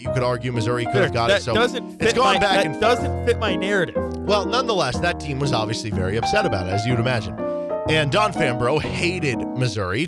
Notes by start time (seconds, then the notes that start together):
0.05 C2 D#5
0.54 A#3 C4 D#4
0.86 F5
1.03 F2
1.51 F#3 A3 D#4 F4
2.01 A#1 A#2
2.35 G5
2.50 G#3 A#3 C4 C#4 D#4
2.83 C#5 F5
2.98 F1 F2
3.46 G#3 A#3 C4 C#4 D#4 C#5
3.95 E2 G4 C5
4.27 G4 A#4
4.44 G3 D4 E4
4.94 D#2
5.43 F3 G3 C#4 D#4
5.92 D2
6.23 G5
6.41 F3 C4 D4
6.72 F5
6.89 A1 A2
7.38 F3 C4 D4 D5
7.70 A4 D#5
7.86 B1
8.19 F5
8.35 A3 B3 C#4 D#4 D#5 F#5
8.84 F#1 F#2
9.32 A3 B3 C#4 D#4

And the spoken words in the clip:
you could argue Missouri could have got that it. So doesn't fit it's gone my, back that and forth. It doesn't fit my narrative. Well, nonetheless, that team was obviously very upset about it, as you'd imagine. And Don Fambrough hated Missouri